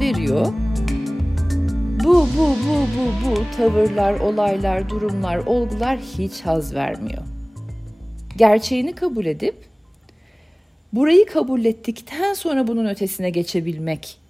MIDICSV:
0, 0, Header, 1, 9, 480
1, 0, Start_track
1, 0, Tempo, 618557
1, 1646, Time_signature, 4, 2, 24, 8
1, 10352, End_track
2, 0, Start_track
2, 0, Title_t, "Synth texture"
2, 0, Program_c, 0, 99
2, 0, Note_on_c, 0, 86, 87
2, 1656, Note_off_c, 0, 86, 0
2, 10352, End_track
3, 0, Start_track
3, 0, Title_t, "Cello"
3, 0, Program_c, 1, 42
3, 0, Note_on_c, 1, 57, 127
3, 1164, Note_off_c, 1, 57, 0
3, 1172, Note_on_c, 1, 57, 104
3, 1654, Note_on_c, 1, 59, 116
3, 1666, Note_off_c, 1, 57, 0
3, 2367, Note_on_c, 1, 64, 103
3, 2379, Note_off_c, 1, 59, 0
3, 2610, Note_on_c, 1, 62, 105
3, 2622, Note_off_c, 1, 64, 0
3, 3091, Note_on_c, 1, 61, 99
3, 3103, Note_off_c, 1, 62, 0
3, 3283, Note_off_c, 1, 61, 0
3, 3283, Note_on_c, 1, 61, 71
3, 3327, Note_on_c, 1, 59, 109
3, 3339, Note_off_c, 1, 61, 0
3, 4958, Note_off_c, 1, 59, 0
3, 4963, Note_on_c, 1, 59, 54
3, 5004, Note_on_c, 1, 57, 77
3, 5015, Note_off_c, 1, 59, 0
3, 5485, Note_off_c, 1, 57, 0
3, 10352, End_track
4, 0, Start_track
4, 0, Title_t, "Tine electric piano"
4, 0, Program_c, 2, 4
4, 569, Note_on_c, 2, 50, 82
4, 586, Note_on_c, 2, 59, 75
4, 600, Note_on_c, 2, 67, 90
4, 1614, Note_off_c, 2, 50, 0
4, 1622, Note_off_c, 2, 59, 0
4, 1629, Note_off_c, 2, 67, 0
4, 10352, End_track
5, 0, Start_track
5, 0, Title_t, "Kalimba"
5, 0, Program_c, 3, 108
5, 0, Note_on_c, 3, 52, 108
5, 193, Note_off_c, 3, 52, 0
5, 203, Note_on_c, 3, 57, 89
5, 674, Note_off_c, 3, 57, 0
5, 686, Note_on_c, 3, 61, 86
5, 811, Note_off_c, 3, 61, 0
5, 825, Note_on_c, 3, 57, 79
5, 920, Note_off_c, 3, 57, 0
5, 1065, Note_on_c, 3, 59, 102
5, 1122, Note_off_c, 3, 59, 0
5, 1164, Note_on_c, 3, 61, 106
5, 1290, Note_off_c, 3, 61, 0
5, 1304, Note_on_c, 3, 57, 85
5, 1635, Note_off_c, 3, 57, 0
5, 1646, Note_on_c, 3, 57, 78
5, 2012, Note_off_c, 3, 57, 0
5, 2024, Note_on_c, 3, 52, 78
5, 2082, Note_off_c, 3, 52, 0
5, 2126, Note_on_c, 3, 64, 82
5, 2206, Note_off_c, 3, 64, 0
5, 2846, Note_on_c, 3, 52, 91
5, 3076, Note_off_c, 3, 52, 0
5, 3087, Note_on_c, 3, 57, 81
5, 3212, Note_off_c, 3, 57, 0
5, 3226, Note_on_c, 3, 62, 71
5, 3321, Note_off_c, 3, 62, 0
5, 3463, Note_on_c, 3, 57, 74
5, 3560, Note_off_c, 3, 57, 0
5, 3804, Note_on_c, 3, 52, 104
5, 4035, Note_off_c, 3, 52, 0
5, 4045, Note_on_c, 3, 57, 79
5, 4515, Note_off_c, 3, 57, 0
5, 4526, Note_on_c, 3, 61, 74
5, 4651, Note_off_c, 3, 61, 0
5, 4665, Note_on_c, 3, 57, 71
5, 4761, Note_off_c, 3, 57, 0
5, 4905, Note_on_c, 3, 59, 95
5, 4962, Note_off_c, 3, 59, 0
5, 5003, Note_on_c, 3, 61, 89
5, 5130, Note_off_c, 3, 61, 0
5, 5143, Note_on_c, 3, 57, 74
5, 5475, Note_off_c, 3, 57, 0
5, 5483, Note_on_c, 3, 57, 75
5, 5850, Note_off_c, 3, 57, 0
5, 5863, Note_on_c, 3, 52, 71
5, 5921, Note_off_c, 3, 52, 0
5, 5964, Note_on_c, 3, 64, 80
5, 6044, Note_off_c, 3, 64, 0
5, 6686, Note_on_c, 3, 52, 87
5, 6916, Note_off_c, 3, 52, 0
5, 6927, Note_on_c, 3, 57, 77
5, 7052, Note_off_c, 3, 57, 0
5, 7063, Note_on_c, 3, 62, 71
5, 7160, Note_off_c, 3, 62, 0
5, 7304, Note_on_c, 3, 57, 69
5, 7400, Note_off_c, 3, 57, 0
5, 7644, Note_on_c, 3, 52, 89
5, 7875, Note_off_c, 3, 52, 0
5, 7887, Note_on_c, 3, 57, 76
5, 8356, Note_off_c, 3, 57, 0
5, 8368, Note_on_c, 3, 61, 71
5, 8493, Note_off_c, 3, 61, 0
5, 8508, Note_on_c, 3, 57, 70
5, 8602, Note_off_c, 3, 57, 0
5, 8748, Note_on_c, 3, 59, 93
5, 8804, Note_off_c, 3, 59, 0
5, 8848, Note_on_c, 3, 61, 86
5, 8973, Note_off_c, 3, 61, 0
5, 8989, Note_on_c, 3, 57, 70
5, 9317, Note_off_c, 3, 57, 0
5, 10352, End_track
6, 0, Start_track
6, 0, Title_t, "Ambient pad"
6, 0, Program_c, 4, 92
6, 0, Note_on_c, 4, 50, 70
6, 0, Note_on_c, 4, 55, 73
6, 0, Note_on_c, 4, 57, 79
6, 0, Note_on_c, 4, 71, 80
6, 1643, Note_off_c, 4, 57, 0
6, 1644, Note_off_c, 4, 50, 0
6, 1644, Note_off_c, 4, 55, 0
6, 1647, Note_off_c, 4, 71, 0
6, 10352, End_track
7, 0, Start_track
7, 0, Title_t, "Sub bass"
7, 0, Program_c, 5, 38
7, 106, Note_on_c, 5, 45, 92
7, 384, Note_off_c, 5, 45, 0
7, 446, Note_on_c, 5, 33, 90
7, 739, Note_off_c, 5, 33, 0
7, 927, Note_on_c, 5, 40, 93
7, 1308, Note_on_c, 5, 33, 95
7, 1319, Note_off_c, 5, 40, 0
7, 1585, Note_off_c, 5, 33, 0
7, 1648, Note_on_c, 5, 33, 99
7, 1941, Note_off_c, 5, 33, 0
7, 2030, Note_on_c, 5, 45, 86
7, 2306, Note_off_c, 5, 45, 0
7, 2369, Note_on_c, 5, 33, 87
7, 2661, Note_off_c, 5, 33, 0
7, 2846, Note_on_c, 5, 40, 92
7, 2932, Note_off_c, 5, 40, 0
7, 3225, Note_on_c, 5, 33, 98
7, 3287, Note_off_c, 5, 33, 0
7, 3567, Note_on_c, 5, 33, 102
7, 3860, Note_off_c, 5, 33, 0
7, 3945, Note_on_c, 5, 45, 81
7, 4224, Note_off_c, 5, 45, 0
7, 4284, Note_on_c, 5, 33, 86
7, 4578, Note_off_c, 5, 33, 0
7, 4763, Note_on_c, 5, 40, 89
7, 4850, Note_off_c, 5, 40, 0
7, 5145, Note_on_c, 5, 33, 97
7, 5207, Note_off_c, 5, 33, 0
7, 5486, Note_on_c, 5, 33, 102
7, 5780, Note_off_c, 5, 33, 0
7, 5865, Note_on_c, 5, 45, 84
7, 6144, Note_off_c, 5, 45, 0
7, 6205, Note_on_c, 5, 33, 80
7, 6499, Note_off_c, 5, 33, 0
7, 6685, Note_on_c, 5, 40, 83
7, 6771, Note_off_c, 5, 40, 0
7, 7067, Note_on_c, 5, 33, 97
7, 7128, Note_off_c, 5, 33, 0
7, 7406, Note_on_c, 5, 33, 95
7, 7699, Note_off_c, 5, 33, 0
7, 7787, Note_on_c, 5, 45, 86
7, 8064, Note_off_c, 5, 45, 0
7, 8127, Note_on_c, 5, 33, 83
7, 8605, Note_on_c, 5, 28, 91
7, 8617, Note_off_c, 5, 33, 0
7, 8899, Note_off_c, 5, 28, 0
7, 8985, Note_on_c, 5, 40, 75
7, 9047, Note_off_c, 5, 40, 0
7, 10352, End_track
8, 0, Start_track
8, 0, Title_t, "Downlifter"
8, 0, Program_c, 6, 103
8, 1650, Note_on_c, 6, 60, 76
8, 5488, Note_off_c, 6, 60, 0
8, 10352, End_track
9, 0, Start_track
9, 0, Title_t, "Drums"
9, 107, Note_on_c, 9, 36, 58
9, 109, Note_on_c, 9, 46, 33
9, 109, Note_on_c, 9, 77, 82
9, 114, Note_on_c, 9, 82, 61
9, 185, Note_off_c, 9, 36, 0
9, 187, Note_off_c, 9, 46, 0
9, 187, Note_off_c, 9, 77, 0
9, 192, Note_off_c, 9, 82, 0
9, 208, Note_on_c, 9, 46, 68
9, 213, Note_on_c, 9, 82, 53
9, 286, Note_off_c, 9, 46, 0
9, 290, Note_off_c, 9, 82, 0
9, 347, Note_on_c, 9, 46, 51
9, 349, Note_on_c, 9, 60, 57
9, 352, Note_on_c, 9, 82, 35
9, 425, Note_off_c, 9, 46, 0
9, 426, Note_off_c, 9, 60, 0
9, 430, Note_off_c, 9, 82, 0
9, 443, Note_on_c, 9, 60, 35
9, 521, Note_off_c, 9, 60, 0
9, 587, Note_on_c, 9, 46, 33
9, 591, Note_on_c, 9, 82, 67
9, 664, Note_off_c, 9, 46, 0
9, 669, Note_off_c, 9, 82, 0
9, 684, Note_on_c, 9, 26, 78
9, 684, Note_on_c, 9, 46, 72
9, 689, Note_on_c, 9, 82, 54
9, 762, Note_off_c, 9, 26, 0
9, 762, Note_off_c, 9, 46, 0
9, 767, Note_off_c, 9, 82, 0
9, 825, Note_on_c, 9, 46, 47
9, 830, Note_on_c, 9, 82, 33
9, 903, Note_off_c, 9, 46, 0
9, 908, Note_off_c, 9, 82, 0
9, 920, Note_on_c, 9, 63, 39
9, 928, Note_on_c, 9, 36, 103
9, 928, Note_on_c, 9, 64, 98
9, 998, Note_off_c, 9, 63, 0
9, 1005, Note_off_c, 9, 36, 0
9, 1006, Note_off_c, 9, 64, 0
9, 1067, Note_on_c, 9, 46, 36
9, 1068, Note_on_c, 9, 36, 104
9, 1072, Note_on_c, 9, 82, 66
9, 1145, Note_off_c, 9, 36, 0
9, 1145, Note_off_c, 9, 46, 0
9, 1150, Note_off_c, 9, 82, 0
9, 1166, Note_on_c, 9, 46, 76
9, 1171, Note_on_c, 9, 82, 58
9, 1244, Note_off_c, 9, 46, 0
9, 1249, Note_off_c, 9, 82, 0
9, 1303, Note_on_c, 9, 60, 38
9, 1308, Note_on_c, 9, 36, 57
9, 1308, Note_on_c, 9, 46, 49
9, 1311, Note_on_c, 9, 63, 36
9, 1313, Note_on_c, 9, 82, 33
9, 1380, Note_off_c, 9, 60, 0
9, 1386, Note_off_c, 9, 36, 0
9, 1386, Note_off_c, 9, 46, 0
9, 1389, Note_off_c, 9, 63, 0
9, 1391, Note_off_c, 9, 82, 0
9, 1550, Note_on_c, 9, 46, 35
9, 1550, Note_on_c, 9, 77, 85
9, 1554, Note_on_c, 9, 82, 68
9, 1627, Note_off_c, 9, 46, 0
9, 1627, Note_off_c, 9, 77, 0
9, 1632, Note_off_c, 9, 82, 0
9, 1649, Note_on_c, 9, 36, 98
9, 1654, Note_on_c, 9, 82, 52
9, 1727, Note_off_c, 9, 36, 0
9, 1732, Note_off_c, 9, 82, 0
9, 1786, Note_on_c, 9, 64, 93
9, 1795, Note_on_c, 9, 82, 31
9, 1863, Note_off_c, 9, 64, 0
9, 1872, Note_off_c, 9, 82, 0
9, 2035, Note_on_c, 9, 82, 65
9, 2113, Note_off_c, 9, 82, 0
9, 2129, Note_on_c, 9, 36, 95
9, 2135, Note_on_c, 9, 82, 52
9, 2206, Note_off_c, 9, 36, 0
9, 2213, Note_off_c, 9, 82, 0
9, 2263, Note_on_c, 9, 60, 53
9, 2274, Note_on_c, 9, 82, 33
9, 2340, Note_off_c, 9, 60, 0
9, 2352, Note_off_c, 9, 82, 0
9, 2368, Note_on_c, 9, 63, 66
9, 2373, Note_on_c, 9, 60, 36
9, 2446, Note_off_c, 9, 63, 0
9, 2451, Note_off_c, 9, 60, 0
9, 2513, Note_on_c, 9, 82, 64
9, 2591, Note_off_c, 9, 82, 0
9, 2607, Note_on_c, 9, 26, 75
9, 2609, Note_on_c, 9, 36, 98
9, 2609, Note_on_c, 9, 64, 93
9, 2612, Note_on_c, 9, 82, 49
9, 2685, Note_off_c, 9, 26, 0
9, 2686, Note_off_c, 9, 36, 0
9, 2687, Note_off_c, 9, 64, 0
9, 2690, Note_off_c, 9, 82, 0
9, 2751, Note_on_c, 9, 82, 31
9, 2829, Note_off_c, 9, 82, 0
9, 2846, Note_on_c, 9, 60, 61
9, 2853, Note_on_c, 9, 63, 75
9, 2924, Note_off_c, 9, 60, 0
9, 2930, Note_off_c, 9, 63, 0
9, 2991, Note_on_c, 9, 82, 68
9, 2994, Note_on_c, 9, 64, 82
9, 3069, Note_off_c, 9, 82, 0
9, 3071, Note_off_c, 9, 64, 0
9, 3087, Note_on_c, 9, 77, 75
9, 3088, Note_on_c, 9, 36, 98
9, 3092, Note_on_c, 9, 82, 52
9, 3165, Note_off_c, 9, 77, 0
9, 3166, Note_off_c, 9, 36, 0
9, 3170, Note_off_c, 9, 82, 0
9, 3231, Note_on_c, 9, 63, 59
9, 3233, Note_on_c, 9, 82, 33
9, 3309, Note_off_c, 9, 63, 0
9, 3311, Note_off_c, 9, 82, 0
9, 3329, Note_on_c, 9, 60, 70
9, 3407, Note_off_c, 9, 60, 0
9, 3469, Note_on_c, 9, 63, 65
9, 3471, Note_on_c, 9, 82, 64
9, 3547, Note_off_c, 9, 63, 0
9, 3549, Note_off_c, 9, 82, 0
9, 3568, Note_on_c, 9, 36, 109
9, 3574, Note_on_c, 9, 82, 53
9, 3646, Note_off_c, 9, 36, 0
9, 3651, Note_off_c, 9, 82, 0
9, 3700, Note_on_c, 9, 64, 80
9, 3713, Note_on_c, 9, 82, 35
9, 3777, Note_off_c, 9, 64, 0
9, 3791, Note_off_c, 9, 82, 0
9, 3948, Note_on_c, 9, 77, 70
9, 3953, Note_on_c, 9, 82, 58
9, 4025, Note_off_c, 9, 77, 0
9, 4030, Note_off_c, 9, 82, 0
9, 4048, Note_on_c, 9, 36, 100
9, 4052, Note_on_c, 9, 82, 53
9, 4125, Note_off_c, 9, 36, 0
9, 4130, Note_off_c, 9, 82, 0
9, 4191, Note_on_c, 9, 60, 50
9, 4192, Note_on_c, 9, 82, 34
9, 4268, Note_off_c, 9, 60, 0
9, 4269, Note_off_c, 9, 82, 0
9, 4284, Note_on_c, 9, 60, 35
9, 4285, Note_on_c, 9, 63, 64
9, 4361, Note_off_c, 9, 60, 0
9, 4363, Note_off_c, 9, 63, 0
9, 4431, Note_on_c, 9, 82, 66
9, 4509, Note_off_c, 9, 82, 0
9, 4526, Note_on_c, 9, 26, 75
9, 4527, Note_on_c, 9, 36, 98
9, 4531, Note_on_c, 9, 82, 52
9, 4604, Note_off_c, 9, 26, 0
9, 4605, Note_off_c, 9, 36, 0
9, 4609, Note_off_c, 9, 82, 0
9, 4672, Note_on_c, 9, 82, 34
9, 4750, Note_off_c, 9, 82, 0
9, 4762, Note_on_c, 9, 63, 83
9, 4765, Note_on_c, 9, 64, 94
9, 4839, Note_off_c, 9, 63, 0
9, 4842, Note_off_c, 9, 64, 0
9, 4910, Note_on_c, 9, 82, 64
9, 4988, Note_off_c, 9, 82, 0
9, 5007, Note_on_c, 9, 36, 108
9, 5012, Note_on_c, 9, 82, 59
9, 5084, Note_off_c, 9, 36, 0
9, 5089, Note_off_c, 9, 82, 0
9, 5151, Note_on_c, 9, 82, 32
9, 5229, Note_off_c, 9, 82, 0
9, 5380, Note_on_c, 9, 63, 63
9, 5386, Note_on_c, 9, 77, 72
9, 5391, Note_on_c, 9, 82, 65
9, 5458, Note_off_c, 9, 63, 0
9, 5464, Note_off_c, 9, 77, 0
9, 5469, Note_off_c, 9, 82, 0
9, 5487, Note_on_c, 9, 36, 100
9, 5492, Note_on_c, 9, 82, 54
9, 5564, Note_off_c, 9, 36, 0
9, 5570, Note_off_c, 9, 82, 0
9, 5632, Note_on_c, 9, 64, 74
9, 5632, Note_on_c, 9, 82, 32
9, 5709, Note_off_c, 9, 64, 0
9, 5710, Note_off_c, 9, 82, 0
9, 5872, Note_on_c, 9, 82, 57
9, 5949, Note_off_c, 9, 82, 0
9, 5967, Note_on_c, 9, 36, 99
9, 5972, Note_on_c, 9, 82, 50
9, 6045, Note_off_c, 9, 36, 0
9, 6050, Note_off_c, 9, 82, 0
9, 6102, Note_on_c, 9, 60, 50
9, 6111, Note_on_c, 9, 82, 33
9, 6180, Note_off_c, 9, 60, 0
9, 6188, Note_off_c, 9, 82, 0
9, 6208, Note_on_c, 9, 60, 31
9, 6212, Note_on_c, 9, 63, 56
9, 6285, Note_off_c, 9, 60, 0
9, 6289, Note_off_c, 9, 63, 0
9, 6350, Note_on_c, 9, 82, 67
9, 6428, Note_off_c, 9, 82, 0
9, 6446, Note_on_c, 9, 26, 66
9, 6447, Note_on_c, 9, 36, 92
9, 6450, Note_on_c, 9, 64, 83
9, 6451, Note_on_c, 9, 82, 53
9, 6524, Note_off_c, 9, 26, 0
9, 6525, Note_off_c, 9, 36, 0
9, 6528, Note_off_c, 9, 64, 0
9, 6528, Note_off_c, 9, 82, 0
9, 6590, Note_on_c, 9, 82, 33
9, 6668, Note_off_c, 9, 82, 0
9, 6685, Note_on_c, 9, 60, 53
9, 6689, Note_on_c, 9, 63, 78
9, 6763, Note_off_c, 9, 60, 0
9, 6767, Note_off_c, 9, 63, 0
9, 6831, Note_on_c, 9, 64, 90
9, 6831, Note_on_c, 9, 82, 63
9, 6909, Note_off_c, 9, 64, 0
9, 6909, Note_off_c, 9, 82, 0
9, 6926, Note_on_c, 9, 77, 67
9, 6928, Note_on_c, 9, 36, 112
9, 6931, Note_on_c, 9, 82, 55
9, 7004, Note_off_c, 9, 77, 0
9, 7005, Note_off_c, 9, 36, 0
9, 7009, Note_off_c, 9, 82, 0
9, 7068, Note_on_c, 9, 63, 62
9, 7070, Note_on_c, 9, 82, 32
9, 7145, Note_off_c, 9, 63, 0
9, 7147, Note_off_c, 9, 82, 0
9, 7171, Note_on_c, 9, 60, 58
9, 7248, Note_off_c, 9, 60, 0
9, 7307, Note_on_c, 9, 63, 60
9, 7308, Note_on_c, 9, 82, 63
9, 7384, Note_off_c, 9, 63, 0
9, 7385, Note_off_c, 9, 82, 0
9, 7407, Note_on_c, 9, 36, 96
9, 7409, Note_on_c, 9, 82, 50
9, 7485, Note_off_c, 9, 36, 0
9, 7487, Note_off_c, 9, 82, 0
9, 7548, Note_on_c, 9, 82, 30
9, 7551, Note_on_c, 9, 64, 77
9, 7626, Note_off_c, 9, 82, 0
9, 7629, Note_off_c, 9, 64, 0
9, 7785, Note_on_c, 9, 77, 64
9, 7790, Note_on_c, 9, 82, 59
9, 7863, Note_off_c, 9, 77, 0
9, 7867, Note_off_c, 9, 82, 0
9, 7887, Note_on_c, 9, 36, 100
9, 7891, Note_on_c, 9, 82, 50
9, 7965, Note_off_c, 9, 36, 0
9, 7969, Note_off_c, 9, 82, 0
9, 8030, Note_on_c, 9, 60, 42
9, 8030, Note_on_c, 9, 82, 31
9, 8108, Note_off_c, 9, 60, 0
9, 8108, Note_off_c, 9, 82, 0
9, 8129, Note_on_c, 9, 60, 31
9, 8129, Note_on_c, 9, 63, 54
9, 8206, Note_off_c, 9, 60, 0
9, 8207, Note_off_c, 9, 63, 0
9, 8271, Note_on_c, 9, 82, 65
9, 8348, Note_off_c, 9, 82, 0
9, 8368, Note_on_c, 9, 26, 62
9, 8368, Note_on_c, 9, 36, 96
9, 8373, Note_on_c, 9, 82, 50
9, 8445, Note_off_c, 9, 26, 0
9, 8445, Note_off_c, 9, 36, 0
9, 8450, Note_off_c, 9, 82, 0
9, 8513, Note_on_c, 9, 82, 32
9, 8591, Note_off_c, 9, 82, 0
9, 8610, Note_on_c, 9, 63, 62
9, 8610, Note_on_c, 9, 64, 89
9, 8687, Note_off_c, 9, 63, 0
9, 8688, Note_off_c, 9, 64, 0
9, 8752, Note_on_c, 9, 82, 62
9, 8829, Note_off_c, 9, 82, 0
9, 8848, Note_on_c, 9, 36, 102
9, 8851, Note_on_c, 9, 82, 54
9, 8925, Note_off_c, 9, 36, 0
9, 8929, Note_off_c, 9, 82, 0
9, 8991, Note_on_c, 9, 82, 31
9, 9069, Note_off_c, 9, 82, 0
9, 9226, Note_on_c, 9, 77, 67
9, 9228, Note_on_c, 9, 63, 58
9, 9231, Note_on_c, 9, 82, 66
9, 9303, Note_off_c, 9, 77, 0
9, 9305, Note_off_c, 9, 63, 0
9, 9308, Note_off_c, 9, 82, 0
9, 10352, End_track
0, 0, End_of_file